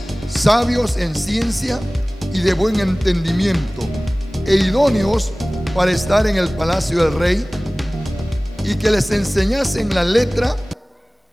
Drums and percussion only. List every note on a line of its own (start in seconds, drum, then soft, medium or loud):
0.09 closed hi-hat medium
0.22 closed hi-hat soft
0.35 kick loud
0.35 snare loud
0.35 closed hi-hat medium
0.49 closed hi-hat soft
0.62 closed hi-hat medium
0.75 closed hi-hat soft
0.89 kick loud
0.89 closed hi-hat medium
1.02 closed hi-hat soft
1.15 closed hi-hat medium
1.28 closed hi-hat soft
1.42 kick loud
1.42 snare loud
1.42 closed hi-hat medium
1.55 closed hi-hat soft
1.68 closed hi-hat medium
1.82 closed hi-hat soft
1.95 kick loud
1.95 closed hi-hat medium
2.08 closed hi-hat soft
2.21 closed hi-hat medium
2.35 closed hi-hat soft
2.48 kick loud
2.48 snare loud
2.48 closed hi-hat medium
2.61 closed hi-hat soft
2.75 closed hi-hat medium
2.88 closed hi-hat soft
3.01 kick loud
3.01 closed hi-hat medium
3.15 closed hi-hat soft
3.28 snare soft
3.28 closed hi-hat medium
3.41 closed hi-hat soft
3.54 kick loud
3.54 snare loud
3.54 closed hi-hat medium
3.68 closed hi-hat soft
3.81 closed hi-hat medium
3.94 closed hi-hat soft
4.07 kick loud
4.07 closed hi-hat medium
4.21 closed hi-hat soft
4.34 closed hi-hat medium
4.47 closed hi-hat soft
4.61 kick loud
4.61 snare loud
4.61 closed hi-hat medium
4.74 closed hi-hat soft
4.87 closed hi-hat medium
5.00 closed hi-hat soft
5.14 kick loud
5.14 closed hi-hat medium
5.27 closed hi-hat soft
5.40 closed hi-hat medium
5.53 closed hi-hat soft
5.67 kick loud
5.67 snare loud
5.67 closed hi-hat medium
5.80 closed hi-hat soft
5.93 closed hi-hat medium
6.07 closed hi-hat soft
6.20 kick loud
6.20 closed hi-hat medium
6.33 closed hi-hat soft
6.46 closed hi-hat medium
6.60 closed hi-hat soft
6.73 kick loud
6.73 snare loud
6.73 closed hi-hat medium
6.86 closed hi-hat soft
6.99 closed hi-hat medium
7.13 closed hi-hat soft
7.26 kick loud
7.26 closed hi-hat medium
7.39 closed hi-hat soft
7.53 snare soft
7.53 closed hi-hat medium
7.66 closed hi-hat soft
7.79 kick loud
7.79 snare loud
7.79 closed hi-hat medium
7.92 closed hi-hat soft
8.06 closed hi-hat medium
8.19 closed hi-hat soft
8.32 kick loud
8.32 closed hi-hat medium
8.45 closed hi-hat soft
8.59 closed hi-hat medium
8.72 closed hi-hat soft
8.85 kick loud
8.85 snare loud
8.85 closed hi-hat medium
8.99 closed hi-hat soft
9.12 closed hi-hat medium
9.25 closed hi-hat soft
9.38 kick loud
9.38 closed hi-hat medium
9.52 closed hi-hat soft
9.65 closed hi-hat medium
9.78 closed hi-hat soft
9.91 kick loud
9.91 snare loud
9.91 closed hi-hat medium
10.05 closed hi-hat soft
10.18 closed hi-hat medium
10.31 closed hi-hat soft
10.44 kick loud
10.44 closed hi-hat medium
10.58 closed hi-hat soft